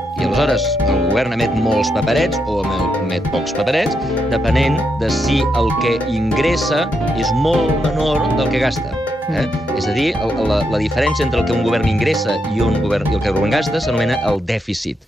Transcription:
Already playing: upright bass F2, vibraphone G#5
0.03 high conga
0.18 grand piano C4 D#4 G4 G#4, cowbell, high conga, low agogo
0.33 upright bass A#1, grand piano C4 D#4 G4 A#4, vibraphone D#5, high conga, low conga, low agogo
0.42 grand piano C4 D#4 G4 A#4
0.49 vibraphone D5, cowbell, high conga
0.64 cowbell, high conga
0.79 upright bass C2, cowbell, high conga, low timbale, low agogo
0.87 grand piano C4 D4 F4 G#4
0.95 high conga
1.10 cowbell, high conga, low agogo
1.26 high conga, low agogo
1.41 grand piano B3 D4 E4 G4, vibraphone G5, cowbell, high conga, low agogo
1.56 upright bass E2, grand piano B3 D4 E4 G4, high conga
1.64 grand piano B3 D4 E4 G4
1.71 vibraphone A5, cowbell, high conga, low agogo
1.87 vibraphone G5, high conga, low agogo
2.02 upright bass C2, cowbell, high conga, low timbale
2.10 grand piano B3 D4 E4 A4
2.17 cowbell, high conga, low agogo
2.32 vibraphone A#5, cowbell, high conga, low agogo
2.49 high conga
2.63 grand piano A#3 D4 E4 G4, vibraphone C6, cowbell, high conga, low agogo
2.79 upright bass G2, grand piano A#3 D4 E4 A#4, vibraphone A#5, high conga, low conga, low agogo
2.86 grand piano A#3 D4 E4 A4
2.94 cowbell, high conga
3.10 cowbell, high conga
3.25 upright bass F2, cowbell, high conga, low timbale, low agogo
3.33 grand piano A#3 D4 E4 G4
3.40 high conga
3.55 vibraphone F5, cowbell, high conga, low agogo
3.71 high conga, low agogo
3.86 grand piano A3 C4 E4 G4, vibraphone G5, cowbell, high conga, low agogo
4.01 upright bass C2, grand piano A3 C4 E4 G4, high conga
4.09 grand piano A3 C4 E4 A4
4.17 cowbell, high conga, low agogo
4.32 high conga, low agogo
4.47 upright bass D2, vibraphone A5, cowbell, high conga
4.54 grand piano A3 C4 E4 G4
4.62 cowbell, high conga, low agogo
4.78 vibraphone A#5, cowbell, high conga, low agogo
4.94 high conga
5.08 grand piano G#3 C4 D4 F4, cowbell, high conga, low agogo
5.24 upright bass C#2, grand piano G#3 C4 D4 F4, high conga, low conga, low agogo
5.32 grand piano G#3 C4 D4 G#4
5.40 vibraphone B5, cowbell, high conga, low conga
5.55 cowbell, high conga
5.70 upright bass C2, vibraphone C#6, cowbell, high conga, low agogo
5.77 grand piano A#3 B3 D#4 F4
5.85 high conga
6.00 cowbell, high conga, low agogo
6.16 high conga, low agogo
6.31 grand piano A#3 D4 D#4 F4, vibraphone C6, cowbell, high conga, low agogo
6.46 upright bass C2, grand piano A#3 D4 D#4 F4, high conga
6.54 grand piano A#3 D4 D#4 G4
6.62 vibraphone D6, cowbell, high conga, low agogo
6.77 high conga, low agogo
6.92 upright bass A1, vibraphone F5, cowbell, high conga, low timbale
7.00 grand piano A#3 D4 D#4 F4
7.07 vibraphone G5, cowbell, high conga, low agogo
7.23 vibraphone A5, cowbell, low agogo
7.38 high conga
7.53 grand piano A3 C4 D#4 G4, cowbell, high conga, low agogo
7.68 upright bass F1, grand piano A3 C4 D#4 A4, high conga, low agogo
7.76 grand piano A3 C4 D#4 G4
7.84 vibraphone F5, cowbell, high conga, high timbale
7.99 vibraphone G5, cowbell, low conga
8.15 upright bass A#1, vibraphone A5, cowbell, low conga, low agogo
8.22 grand piano A3 D4 D#4 G4
8.30 low conga, low timbale
8.46 grand piano G3 C4 D4, cowbell, high conga, low agogo
8.61 high conga, low agogo
8.76 cowbell, high conga, low agogo
8.92 upright bass F2, grand piano C5, high conga
9.07 cowbell, high conga, low agogo
9.22 high conga, low agogo
9.37 upright bass E2, grand piano D5, cowbell, high conga
9.53 cowbell, high conga, low agogo
9.68 grand piano G3 D4 F#4, cowbell, high conga, low agogo
9.84 grand piano F#5, high conga
9.99 cowbell, high conga, low agogo
10.14 upright bass A1, grand piano G5, high conga, low conga, low agogo
10.30 grand piano G3 B3 C#4, cowbell, high conga
10.45 upright bass C#2, cowbell, high conga
10.60 upright bass D2, grand piano A5, cowbell, high conga, low agogo
10.76 high conga
10.91 cowbell, high conga, low agogo
11.06 grand piano C6, high conga, low agogo
11.21 cowbell, high conga, low agogo
11.33 grand piano F3 E5, high conga
11.37 upright bass F2, grand piano A3 C4 F5
11.53 cowbell, high conga, low agogo
11.68 high conga, low agogo
11.83 upright bass G2, grand piano G5, cowbell, high conga
11.98 cowbell, high conga, low agogo
12.14 cowbell, high conga, high timbale, low agogo
12.29 grand piano A5, high conga, high timbale
12.44 cowbell, high conga, high timbale, low agogo
12.59 upright bass D2, grand piano F3 A3 B3, high conga, low conga, low timbale, low agogo
12.75 cowbell, high conga
12.90 upright bass D2, cowbell, high conga
13.05 upright bass C2, cowbell, high conga, low timbale, low agogo
13.21 grand piano G5, high conga, low timbale
13.36 grand piano D#3 A#3 D4, cowbell, high conga, low agogo
13.51 grand piano F5, high conga, low agogo
13.66 cowbell, high conga, low agogo
13.82 upright bass D#2, grand piano D#5, high conga
13.97 cowbell, high conga, low agogo
14.12 grand piano G5, high conga, low agogo
14.28 upright bass F2, cowbell, high conga

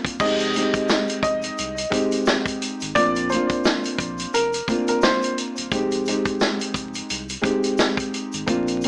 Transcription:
Already playing: grand piano A#3 C4 D4 F4
0.05 sub bass D#1, kick, closed hi-hat
0.20 sub bass F1, grand piano G#3 C4 D#4 G4, upright piano D#5, kick, crash, shaker
0.40 closed hi-hat, shaker
0.54 grand piano G#3 C4 D#4 G4, closed hi-hat, shaker
0.74 kick, closed hi-hat, shaker
0.89 snare, shaker
1.08 closed hi-hat, shaker
1.23 sub bass F1, upright piano D#5, kick, closed hi-hat, shaker
1.42 closed hi-hat, shaker
1.58 sub bass C2, closed hi-hat, shaker
1.77 closed hi-hat, shaker
1.90 grand piano G#3 C4 D#4 G4, kick, closed hi-hat, shaker
2.11 closed hi-hat, shaker
2.26 snare, shaker
2.46 kick, closed hi-hat, shaker
2.62 closed hi-hat, shaker
2.80 sub bass G#1, closed hi-hat, shaker
2.95 sub bass A#1, grand piano A#3 C4 D4 F4, upright piano D5, kick, closed hi-hat, shaker
3.15 closed hi-hat, shaker
3.29 grand piano A#3 C4, upright piano C5, closed hi-hat, shaker
3.34 grand piano D4 F4
3.49 kick, closed hi-hat, shaker
3.64 snare, shaker
3.84 closed hi-hat, shaker
3.99 sub bass A#1, kick, closed hi-hat, shaker
4.18 closed hi-hat, shaker
4.34 sub bass F1, upright piano A#4, closed hi-hat, shaker
4.53 closed hi-hat, shaker
4.68 grand piano A#3 C4 D4 F4, kick, closed hi-hat, shaker
4.87 upright piano A#4, closed hi-hat, shaker
5.02 upright piano C5, snare, shaker
5.22 closed hi-hat, shaker
5.38 closed hi-hat, shaker
5.56 sub bass D#1, closed hi-hat, shaker
5.72 sub bass F1, grand piano G#3 C4 D#4 G4, kick, closed hi-hat, shaker
5.91 closed hi-hat, shaker
6.05 grand piano G#3 C4 D#4 G4, closed hi-hat, shaker
6.25 kick, closed hi-hat, shaker
6.40 snare, shaker
6.59 closed hi-hat, shaker
6.74 sub bass F1, kick, closed hi-hat, shaker
6.94 closed hi-hat, shaker
7.10 sub bass C2, closed hi-hat, shaker
7.29 closed hi-hat, shaker
7.42 grand piano G#3 C4 D#4 G4, kick, closed hi-hat, shaker
7.63 closed hi-hat, shaker
7.78 snare, shaker
7.97 kick, closed hi-hat, shaker
8.14 closed hi-hat, shaker
8.32 sub bass G#1, closed hi-hat, shaker
8.46 sub bass A#1, grand piano A#3 C4 D4 F4, kick, closed hi-hat, shaker
8.67 closed hi-hat, shaker
8.81 grand piano A#3, closed hi-hat, shaker

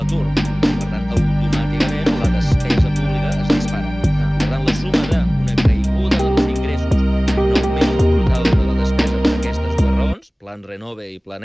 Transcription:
Already playing: 808-style bass G1, string section G3 C4 A#4
0.07 string section D4, closed hi-hat
0.20 string section G5
0.37 snare
0.45 closed hi-hat
0.63 snare
0.81 closed hi-hat
0.90 808-style bass A#1
1.17 808-style bass G1, closed hi-hat
1.53 snare, closed hi-hat
1.80 snare
1.89 closed hi-hat
2.07 snare
2.24 808-style bass A#1, closed hi-hat
2.42 808-style bass F1
2.52 kick
2.60 closed hi-hat
2.70 snare
2.78 808-style bass G1, kick
2.96 closed hi-hat
3.32 closed hi-hat
3.50 snare
3.68 closed hi-hat
3.78 808-style bass A#1
4.04 808-style bass G1, closed hi-hat
4.40 snare, closed hi-hat
4.68 snare, closed hi-hat
4.76 closed hi-hat
4.94 snare
5.04 snare
5.11 808-style bass A#1, closed hi-hat
5.29 808-style bass F1
5.48 closed hi-hat
5.58 snare
5.65 808-style bass C2, string section C3, synth texture A#4, kick
5.82 string section C4 A#4 D#5, closed hi-hat
6.12 snare
6.20 soft synth lead G4, closed hi-hat
6.38 snare
6.56 closed hi-hat
6.65 808-style bass D#2
6.91 808-style bass C2, closed hi-hat
7.28 snare, closed hi-hat
7.37 soft synth lead G4
7.55 snare
7.63 soft synth lead G4, closed hi-hat
7.81 snare
7.99 808-style bass D#2, closed hi-hat
8.17 808-style bass A#1
8.27 kick
8.35 closed hi-hat
8.45 snare
8.53 808-style bass C2, kick
8.99 snare
9.07 closed hi-hat
9.25 snare
9.43 closed hi-hat
9.52 808-style bass D#2
9.78 808-style bass C2, closed hi-hat

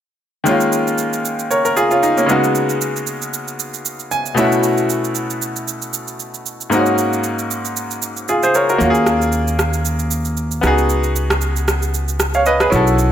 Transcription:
0.44 grand piano D#3 G#3 A#3, shaker
0.48 grand piano C#4 F4
0.60 shaker
0.72 shaker
0.87 shaker
0.98 shaker
1.13 shaker
1.25 shaker
1.39 shaker
1.51 grand piano A#4 C#5, shaker
1.65 grand piano A#4, shaker
1.77 grand piano F4 G#4, shaker
1.91 grand piano C#4 F4, shaker
2.03 grand piano D#4, shaker
2.17 grand piano A#3 C#4, shaker
2.26 grand piano C#3 G#3 B3, shaker
2.30 grand piano D#4 F#4
2.44 shaker
2.55 shaker
2.69 shaker
2.81 shaker
2.96 shaker
3.07 shaker
3.22 shaker
3.34 shaker
3.48 shaker
3.60 shaker
3.74 shaker
3.85 shaker
3.99 shaker
4.11 grand piano G#5, shaker
4.26 shaker
4.35 grand piano B2 A3 C#4 E5, shaker
4.39 grand piano E4 F#4
4.52 shaker
4.63 shaker
4.78 shaker
4.90 shaker
5.04 shaker
5.15 shaker
5.30 shaker
5.42 shaker
5.56 shaker
5.68 shaker
5.82 shaker
5.93 shaker
6.08 shaker
6.20 shaker
6.34 shaker
6.46 shaker
6.61 shaker
6.70 grand piano G#2 A#3 C4, shaker
6.74 grand piano D#4 F#4
6.79 grand piano C#4
6.86 shaker
6.98 shaker
7.13 shaker
7.24 shaker
7.39 shaker
7.51 shaker
7.65 shaker
7.77 shaker
7.91 shaker
8.02 shaker
8.17 shaker
8.28 grand piano F4 G#4, shaker
8.43 grand piano G#4 C5, shaker
8.55 grand piano A#4 C#5, shaker
8.69 grand piano F#4 A#4, shaker
8.78 upright bass D#2, grand piano A#3 C#4 F4, shaker
8.84 grand piano F#4
8.90 grand piano G#4
8.95 shaker
9.06 cross-stick, shaker
9.22 shaker
9.32 shaker
9.48 shaker
9.59 cross-stick, shaker
9.73 shaker
9.85 shaker
9.99 shaker
10.11 shaker
10.25 shaker
10.37 shaker
10.51 shaker
10.61 upright bass C#2, grand piano B3 D#4 F#4, cross-stick, shaker
10.67 grand piano G#4
10.78 shaker
10.90 shaker
11.04 shaker
11.16 shaker
11.30 cross-stick, shaker
11.41 shaker
11.56 shaker
11.68 cross-stick, shaker
11.82 shaker
11.94 shaker
12.08 shaker
12.20 cross-stick, shaker
12.34 grand piano C#5 F5, shaker
12.46 grand piano B4 D#5, shaker
12.60 grand piano G#4 B4, cross-stick, shaker
12.70 upright bass B1, grand piano C#4 E4 F#4, shaker
12.75 grand piano A4
12.87 shaker
12.99 shaker

